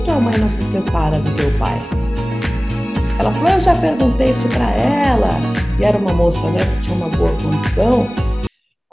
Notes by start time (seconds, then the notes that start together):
Already playing: G#3 B3 D#4 F#4 B4 F#5 G#5 D#6
0.08 G#2 F#4 G#4 B4, open hi-hat
0.21 G#3 B3 D#4 F#4 B4, closed hi-hat
0.34 G#1, kick, clap, closed hi-hat
0.48 closed hi-hat
0.59 G#2 G#3 B3 D#4 F#4 B4, open hi-hat
0.74 closed hi-hat
0.87 G#1 F#4 G#4 B4, kick, closed hi-hat
1.00 muted fingered electric bass stroke, closed hi-hat
1.13 G#2, open hi-hat
1.26 F#4 G#4 C#5, closed hi-hat
1.39 G#1, kick, clap, closed hi-hat
1.52 muted clean electric guitar stroke, closed hi-hat
1.65 A#2 C#4 G#4 A#4 C#5 G#5 A#5 E6, open hi-hat
1.79 closed hi-hat
1.91 A#1 G#3 A#3 C#4 E4 A#4, kick, closed hi-hat
2.05 closed hi-hat
2.17 A#2 C#4 G#4 A#4, open hi-hat
2.31 G#3 A#3 C#4 E4 A#4, closed hi-hat
2.43 A#1, kick, clap, closed hi-hat
2.57 closed hi-hat
2.69 A#2 G#3 A#3 C#4 E4 A#4, open hi-hat
2.83 closed hi-hat
2.95 A#1 C#4 G#4 A#4, kick, closed hi-hat
3.09 clap, closed hi-hat
3.22 A#2, open hi-hat
3.34 C#4 G#4 A#4, closed hi-hat
3.48 A#1, kick, clap, closed hi-hat
3.61 muted clean electric guitar stroke, closed hi-hat
3.74 A#2, open hi-hat
3.87 closed hi-hat
4.00 A#1 F#3 A#3 C#4 D#4 F#4 A#4 C#5 F#5 D#6, kick, closed hi-hat
4.14 closed hi-hat
4.26 A#2 D#4 F#4 C#5, open hi-hat
4.39 F#3 A#3 C#4 D#4 A#4, closed hi-hat
4.52 A#1, kick, clap, closed hi-hat
4.66 closed hi-hat
4.77 A#2 F#3 A#3 C#4 D#4 A#4, open hi-hat
4.92 closed hi-hat
5.04 A#1 D#4 F#4 C#5, kick, closed hi-hat
5.18 muted fingered electric bass stroke, closed hi-hat
5.31 A#2, open hi-hat
5.43 D#4 F#4 C#5, closed hi-hat
5.56 A#1, kick, clap, closed hi-hat
5.69 muted clean electric guitar stroke, closed hi-hat
5.83 A#2, open hi-hat
5.96 closed hi-hat
6.08 G#1 G#3 B3 D#4 F#4 G#4 B4 F#5 G#5 D#6, kick, closed hi-hat, tambourine
6.22 closed hi-hat, tambourine
6.34 G#2 F#4 G#4 B4, open hi-hat, tambourine
6.47 G#3 B3 D#4 F#4 B4, closed hi-hat, tambourine
6.60 G#1, kick, clap, closed hi-hat, tambourine
6.74 closed hi-hat, tambourine
6.87 G#2 G#3 B3 D#4 F#4 B4, open hi-hat, tambourine
7.00 closed hi-hat, tambourine
7.13 G#1 F#4 G#4 C#5, kick, closed hi-hat, tambourine
7.26 clap, closed hi-hat
7.39 G#2, open hi-hat, tambourine
7.52 F#4 G#4 B4, closed hi-hat, tambourine
7.65 G#1, kick, clap, closed hi-hat, tambourine
7.78 muted clean electric guitar stroke, closed hi-hat
7.91 G#2, open hi-hat, tambourine
8.05 closed hi-hat, tambourine
8.17 G#1 G#3 B3 D#4 F#4 G#4 B4 C#5 A#5, kick, closed hi-hat, tambourine
8.31 closed hi-hat, tambourine
8.43 G#2 F#4, open hi-hat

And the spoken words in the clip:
tua mãe não se separa do teu pai? Ela falou, eu já perguntei isso para ela, e era uma moça, né, que tinha uma boa condição.